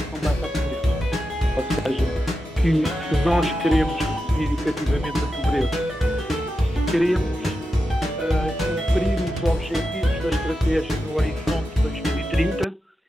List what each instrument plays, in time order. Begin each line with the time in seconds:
Already playing: steel-string acoustic guitar E3
0.00 upright bass C#2, steel-string acoustic guitar G#3 B3 E4
0.14 upright bass C#2, steel-string acoustic guitar E3 G#3 B3 E4, snare
0.22 upright bass E1, steel-string acoustic guitar E2 B2, kick, snare, crash
0.27 steel-string acoustic guitar E3 G#3 B3 E4
0.43 steel-string acoustic guitar E3 G#3 B3 E4, clean electric guitar C#5, muted upright bass stroke, ride
0.55 upright bass B1, steel-string acoustic guitar E3 G#3 B3 E4, snare, ride
0.72 steel-string acoustic guitar E3 G#3 B3 E4, ride
0.83 upright bass B1, steel-string acoustic guitar E2 B2 E3 G#3 B3 E4, kick, ride
1.01 steel-string acoustic guitar E3 G#3 B3 E4, clean electric guitar B4, muted upright bass stroke, kick, ride
1.12 upright bass C#2, steel-string acoustic guitar E3 G#3 B3 E4, clean electric guitar G#4, snare, ride
1.30 upright bass C#2, steel-string acoustic guitar E3 G#3 B3 E4, clean electric guitar G#4, ride
1.41 upright bass E1, steel-string acoustic guitar E2 B2 E3 G#3 B3 E4, clean electric guitar G#4, kick, ride
1.58 steel-string acoustic guitar E3 G#3 B3 E4, muted upright bass stroke, snare, ride
1.69 upright bass G#1, steel-string acoustic guitar E3 G#3 B3 E4, snare, ride
1.87 steel-string acoustic guitar E3 G#3 B3 E4, muted upright bass stroke, ride
1.98 upright bass B1, steel-string acoustic guitar E2 B2 E3 G#3 B3 E4, kick, ride
2.15 steel-string acoustic guitar E3 G#3 B3 E4, muted upright bass stroke, kick, ride
2.27 upright bass C#2, steel-string acoustic guitar E3 G#3 B3 E4, snare, ride
2.44 upright bass G#1, steel-string acoustic guitar E3 G#3 B3 E4, ride
2.56 upright bass A1, steel-string acoustic guitar A2 E3 A3 C#4 E4, kick, ride
2.73 steel-string acoustic guitar A3 C#4 E4, muted upright bass stroke, snare, ride
2.84 upright bass E2, steel-string acoustic guitar E3 A3 C#4 E4, clean electric guitar C#5 F#5, snare, ride
3.01 steel-string acoustic guitar A3 C#4 E4, clean electric guitar C#5 F#5, muted upright bass stroke, ride
3.13 upright bass E2, steel-string acoustic guitar A2 E3 A3 C#4 E4, clean electric guitar C#5 F#5, kick, ride
3.30 steel-string acoustic guitar A3 C#4 E4, clean electric guitar E5 G#5, kick, ride
3.42 upright bass F#2, steel-string acoustic guitar E3 A3 C#4 E4, clean electric guitar E5 G#5, snare, ride
3.59 upright bass F#2, steel-string acoustic guitar A3 C#4 E4, clean electric guitar E5 G#5, ride
3.70 upright bass E1, steel-string acoustic guitar E2 B2 E3 G#3 B3 E4, clean electric guitar G5 B5, kick, ride
3.87 steel-string acoustic guitar E3 G#3 B3 E4, clean electric guitar G5 B5, ride
3.99 upright bass G#1, steel-string acoustic guitar E3 G#3 B3 E4, clean electric guitar G5 B5, snare, ride
4.17 steel-string acoustic guitar E3 G#3 B3 E4, clean electric guitar B5, muted upright bass stroke, ride
4.28 upright bass B1, steel-string acoustic guitar E2 B2 E3 G#3 B3 E4, kick, ride
4.45 steel-string acoustic guitar E3 G#3 B3 E4, kick, ride
4.57 upright bass C#2, steel-string acoustic guitar E3 G#3 B3 E4, snare
4.67 snare
4.74 upright bass C#2, steel-string acoustic guitar E3 G#3 B3 E4, snare
4.86 upright bass E1, steel-string acoustic guitar E2 B2 E3 G#3 B3 E4, kick, ride
5.03 steel-string acoustic guitar E3 G#3 B3 E4, clean electric guitar B5, muted upright bass stroke, ride
5.14 upright bass B1, steel-string acoustic guitar E3 G#3 B3 E4, snare, ride
5.32 steel-string acoustic guitar E3 G#3 B3 E4, clean electric guitar E5, muted upright bass stroke, ride
5.44 upright bass B1, steel-string acoustic guitar E2 B2 E3 G#3 B3 E4, clean electric guitar G5, kick, ride
5.60 steel-string acoustic guitar E3 G#3 B3 E4, clean electric guitar E5, muted upright bass stroke, kick, ride
5.72 upright bass C#2, steel-string acoustic guitar E3 G#3 B3 E4, clean electric guitar B4, snare, ride
5.89 upright bass A#1, steel-string acoustic guitar E3 G#3 B3 E4, clean electric guitar D5, ride
6.01 upright bass B1, steel-string acoustic guitar B2 D#3 A3 B3 F#4, clean electric guitar B4, kick, ride
6.18 steel-string acoustic guitar A3 B3 F#4, clean electric guitar G4, muted upright bass stroke, snare, ride
6.30 upright bass D#2, steel-string acoustic guitar D#3 A3 B3 F#4, clean electric guitar A4, snare, ride
6.46 steel-string acoustic guitar A3 B3 F#4, clean electric guitar G4, ride
6.58 upright bass F#2, steel-string acoustic guitar B2 D#3 A3 B3 F#4, kick, ride
6.75 steel-string acoustic guitar A3 B3 F#4, clean electric guitar D4, muted upright bass stroke, kick, ride
6.86 upright bass G#2, steel-string acoustic guitar D#3 A3 B3 F#4, clean electric guitar D#4, snare, ride
7.04 upright bass A2, steel-string acoustic guitar A3 B3 F#4, ride
7.16 upright bass B1, steel-string acoustic guitar B2 D#3 A3 B3 F#4, kick, ride
7.32 steel-string acoustic guitar A3 B3 F#4, muted upright bass stroke, ride
7.44 upright bass F#2, steel-string acoustic guitar D#3 A3 B3 F#4, snare, ride
7.61 steel-string acoustic guitar A3 B3 F#4, muted upright bass stroke, ride
7.73 upright bass F#2, steel-string acoustic guitar B2 D#3 A3 B3 F#4, kick, ride
7.90 steel-string acoustic guitar A3 B3 F#4, clean electric guitar G5, kick, ride
8.01 upright bass A2, steel-string acoustic guitar D#3 A3 B3 F#4, clean electric guitar D5, snare, ride
8.19 upright bass D#2, steel-string acoustic guitar A3 B3 F#4, clean electric guitar B4, ride
8.31 upright bass E1, steel-string acoustic guitar E2 B2 E3 G#3 B3 E4, clean electric guitar G5, kick, ride
8.48 steel-string acoustic guitar E3 G#3 B3 E4, clean electric guitar D5, ride
8.59 upright bass G#1, steel-string acoustic guitar E3 G#3 B3 E4, clean electric guitar B4, snare, ride
8.76 steel-string acoustic guitar E3 G#3 B3 E4, clean electric guitar E5, muted upright bass stroke, ride
8.88 upright bass B1, steel-string acoustic guitar E2 B2 E3 G#3 B3 E4, kick, ride
9.05 steel-string acoustic guitar E3 G#3 B3 E4, muted upright bass stroke, kick, ride
9.17 upright bass C#2, steel-string acoustic guitar E3 G#3 B3 E4, snare
9.27 mid tom
9.34 upright bass C#2, steel-string acoustic guitar E3 G#3 B3 E4, floor tom
9.45 upright bass E1, steel-string acoustic guitar E2 B2 E3 G#3 B3 E4, kick, crash
9.62 steel-string acoustic guitar E3 G#3 B3 E4, ride
9.74 upright bass G#1, steel-string acoustic guitar E3 G#3 B3 E4, clean electric guitar E5, snare, ride
9.91 steel-string acoustic guitar E3 G#3 B3 E4, muted upright bass stroke, ride
10.03 upright bass B1, steel-string acoustic guitar E2 B2 E3 G#3 B3 E4, clean electric guitar C#5, kick, ride
10.20 steel-string acoustic guitar E3 G#3 B3 E4, clean electric guitar B4, muted upright bass stroke, snare, ride
10.31 upright bass B1, steel-string acoustic guitar E3 G#3 B3 E4, clean electric guitar G#4, kick, snare, ride
10.49 steel-string acoustic guitar E3 G#3 B3 E4, clean electric guitar E4, muted upright bass stroke, ride
10.61 upright bass E1, steel-string acoustic guitar E2 B2 E3 G#3 B3 E4, kick, ride
10.77 steel-string acoustic guitar E3 G#3 B3 E4, muted upright bass stroke, ride
10.89 upright bass G#1, steel-string acoustic guitar E3 G#3 B3 E4, snare, ride
11.06 steel-string acoustic guitar E3 G#3 B3 E4, muted upright bass stroke, ride
11.18 upright bass B1, steel-string acoustic guitar E2 B2 E3 G#3 B3 E4, kick, ride
11.35 steel-string acoustic guitar E3 G#3 B3 E4, muted upright bass stroke, snare, ride
11.47 upright bass B1, steel-string acoustic guitar E3 G#3 B3 E4, kick, snare, ride
11.64 steel-string acoustic guitar E3 G#3 B3 E4, muted upright bass stroke, ride
11.75 upright bass A1, steel-string acoustic guitar A2 E3 A3 C#4 E4, kick, ride
11.93 steel-string acoustic guitar A3 C#4 E4, muted upright bass stroke, ride
12.04 upright bass C#2, steel-string acoustic guitar E3 A3 C#4 E4, clean electric guitar E5, snare, ride
12.22 steel-string acoustic guitar A3 C#4 E4, muted upright bass stroke, ride
12.34 upright bass E2, steel-string acoustic guitar A2 E3 A3 C#4 E4, clean electric guitar C#5, kick, ride
12.51 steel-string acoustic guitar A3 C#4 E4, clean electric guitar B4, muted upright bass stroke, snare, ride